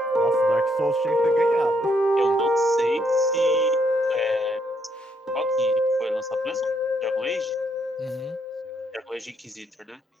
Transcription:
Already playing: C5 D5 F5 G5
0.15 A#4
0.34 C5
1.08 A#4
1.19 A#4
1.24 A#4
1.31 A#4
1.37 A#4
1.44 A#4
1.52 A#4
1.64 A#4
1.84 G4
2.39 A#4
2.97 C5
3.37 C5
3.41 C5
3.47 A#4
3.54 C5
5.26 C5

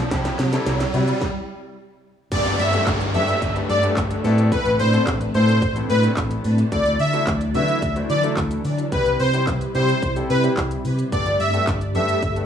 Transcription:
Already playing: riser
0.11 C2 C3 G3 C4 E4 G4, kick, snare, closed hi-hat, shaker
0.25 snare, closed hi-hat, shaker
0.39 C3, snare, open hi-hat, shaker
0.52 G3 C4 E4 A4, snare, closed hi-hat, shaker
0.66 C2, snare, closed hi-hat, shaker
0.80 snare, closed hi-hat, shaker
0.94 C3 G3 C4 E4 F#4, open hi-hat, shaker
1.08 closed hi-hat, shaker
1.21 kick, snare
2.32 G1 G3 A3 B3 D4 G4 A4 D5, kick, closed hi-hat, crash, downlifter, shaker
2.45 G1, closed hi-hat, shaker
2.59 G2 E5, open hi-hat, shaker
2.73 A3 B3 D4 G4 A4, closed hi-hat, shaker
2.87 G1, kick, clap, closed hi-hat, shaker
3.01 closed hi-hat, shaker
3.14 G2 A3 B3 D4 G4 A4 E5, open hi-hat, shaker
3.28 closed hi-hat, shaker
3.42 G1, kick, closed hi-hat, shaker
3.55 A3 B3 D4 G4 A4, closed hi-hat, shaker
3.69 G2 D5, open hi-hat, shaker
3.83 A3 B3 D4 G4 A4, closed hi-hat, shaker
3.97 G1, kick, clap, closed hi-hat, shaker
4.11 closed hi-hat, shaker
4.24 A2 C3 A3 B3 C4 E4 A4, open hi-hat, shaker
4.38 closed hi-hat, shaker
4.52 B4, kick, closed hi-hat, shaker
4.66 A1, closed hi-hat, shaker
4.79 A2 C5, open hi-hat, shaker
4.93 A3 B3 C4 E4 A4, closed hi-hat, shaker
5.07 A1, kick, clap, closed hi-hat, shaker
5.21 closed hi-hat, shaker
5.34 A2 A3 B3 C4 E4 A4 C5, open hi-hat, shaker
5.48 closed hi-hat, shaker
5.62 A1, kick, closed hi-hat, shaker
5.75 A3 B3 C4 E4 A4, closed hi-hat, shaker
5.89 A2 B4, open hi-hat, shaker
6.03 A3 B3 C4 E4 B4, closed hi-hat, shaker
6.17 A1, kick, clap, closed hi-hat, shaker
6.31 closed hi-hat, shaker
6.44 A2, open hi-hat, shaker
6.58 closed hi-hat, shaker
6.72 D2 E3 F#3 A3 D4 E4 F#4 A4 D5, kick, closed hi-hat, shaker
6.86 D2, closed hi-hat, shaker
6.99 D3 E5, open hi-hat, shaker
7.13 A3 D4 E4 F#4 A4, closed hi-hat, shaker
7.27 D2, kick, clap, closed hi-hat, shaker
7.41 closed hi-hat, shaker
7.54 D3 A3 D4 E4 F#4 B4 E5, open hi-hat, shaker
7.68 closed hi-hat, shaker
7.82 D2, kick, closed hi-hat, shaker
7.96 A3 D4 E4 F#4 C5, closed hi-hat, shaker
8.10 D3 D5, open hi-hat, shaker
8.23 A3 D4 E4 F#4 A4, closed hi-hat, shaker
8.37 D2, kick, clap, closed hi-hat, shaker
8.51 closed hi-hat, shaker
8.65 D3, open hi-hat, shaker
8.78 closed hi-hat, shaker
8.92 C2 C3 G3 C4 E4 G4 B4 C5, kick, closed hi-hat, shaker
9.06 C2, closed hi-hat, shaker
9.20 C3 C5, open hi-hat, shaker
9.33 G3 C4 E4 G4 C5, closed hi-hat, shaker
9.47 C2, kick, clap, closed hi-hat, shaker
9.61 closed hi-hat, shaker
9.75 C3 G3 C4 E4 G4 C5, open hi-hat, shaker
9.89 closed hi-hat, shaker
10.02 C2, kick, closed hi-hat, shaker
10.16 G3 C4 E4 G4 A4, closed hi-hat, shaker
10.30 C3 B4, open hi-hat, shaker
10.43 G3 C4 E4 G4 C5, closed hi-hat, shaker
10.57 C2, kick, clap, closed hi-hat, shaker
10.71 closed hi-hat, shaker
10.85 C3, open hi-hat, shaker
10.99 closed hi-hat, shaker
11.12 G1 G3 A3 B3 D4 G4 A4 D5, kick, closed hi-hat, shaker
11.26 G1, closed hi-hat, shaker
11.40 G2 E5, open hi-hat, shaker
11.54 A3 B3 D4 G4 A4, closed hi-hat, shaker
11.67 G1, kick, clap, closed hi-hat, shaker
11.81 closed hi-hat, shaker
11.95 G2 A3 B3 D4 G4 A4 E5, open hi-hat, shaker
12.09 closed hi-hat, shaker
12.22 G1, kick, closed hi-hat, shaker
12.36 A3 B3 D4 G4 A4, closed hi-hat, shaker

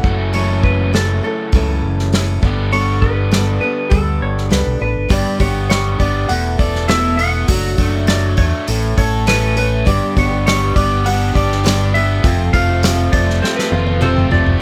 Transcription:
Already playing: F#5
0.03 F#1 F#2 C#3 E3 F#3 A3 C#4 A4, kick
0.33 F#2 C#3 E3 A3 C#4 A4 C#5, open hi-hat
0.63 B4, kick
0.93 E3 A3 C#4 A4, snare, open hi-hat
1.23 E3 A3 C#4 A4
1.52 C#2 F#2 C#3 E3 A3 C#4 A4, kick, open hi-hat
1.82 F#1
1.99 snare
2.13 E3 A3 C#4 A4, snare, open hi-hat
2.42 G1 G2 D3 G3 B3 D4 A4, kick
2.46 G4
2.72 G3 B3 D4 A4 C#5, open hi-hat
3.02 B4, kick
3.31 G3 B3 D4 A4, snare, open hi-hat
3.61 B3 D4 A4 B4
3.90 D2 G3 B3 D4 A4, kick, open hi-hat
4.22 G1 C#5
4.38 snare
4.49 C#2 G3 B3 D4 G4 A4 B4, snare, open hi-hat
4.67 B1
4.79 A1 B3 D4 A4 B4
4.96 G1
5.08 G1 G2 D3 G3 B3 D4 G4 D5, kick, open hi-hat
5.40 G1 G2 D3 G3 B3 D4 G4 C#5, kick, open hi-hat
5.70 G3 C#5, snare, open hi-hat
5.99 G1 G3 B3 D4 G4 D5, kick, open hi-hat
6.28 E1 E2 E3 A3 B3 A4 F#5, open hi-hat
6.57 E1 E3 A3 B3 A4 D5, kick, open hi-hat
6.75 snare
6.88 E2 B2 E3 A3 B3 E4 A4 E5, snare, open hi-hat
7.17 E3 A3 B3 A4 F#5, open hi-hat
7.47 F#1 F#3 A3 D4 F#4, kick, open hi-hat
7.77 F#1 F#3 A3 D4 F#4, kick, open hi-hat
8.07 F#3 D5, snare, open hi-hat
8.37 E2 A3 D4 F#4 C#5, kick, open hi-hat
8.67 A1 A2 E3 A3 C#4 A4, open hi-hat
8.97 A1 A3 C#4 A4 C#5, kick, open hi-hat
9.26 A2 E3 A3 C#4 A4 B4, snare, open hi-hat
9.57 A3 C#4 A4 B4, open hi-hat
9.85 G1 G2 D3 G3 B3 D4 G4 B4 D5, kick, open hi-hat
10.16 G1 G2 D3 G3 B3 D4 G4 C#5, kick, open hi-hat
10.28 D4 G4 B4
10.46 G3 C#5, snare, open hi-hat
10.74 G1 G3 B3 D4 G4 D5, kick, open hi-hat
11.04 G3 B3 D4 G4 F#5, open hi-hat
11.33 G1 G3 B3 D4 G4 D5, kick, open hi-hat
11.52 snare
11.63 G2 D3 G3 B3 D4 G4 B4, snare, open hi-hat
11.93 G3 B3 D4 G4 E5, open hi-hat
12.22 F1 F2 C3 F3 A3 C4 F4 A4, kick, open hi-hat
12.53 F1 F2 C3 F3 A3 C4 F4 F5, kick, open hi-hat
12.68 C4 F4 C5
12.83 F3, snare, open hi-hat
13.12 F1 F3 A3 C4 F4 D5, kick, open hi-hat
13.30 snare
13.42 F3 A3 C4 F4 C5, snare
13.56 B4, snare
13.71 F1 F3 A3 C4 F4, high tom
13.86 high tom
14.01 F2 C3 F3 A3 C4 F4 G4 A4 C5, mid tom
14.16 mid tom
14.30 F3 A3 C4 F4 D5, floor tom
14.46 floor tom

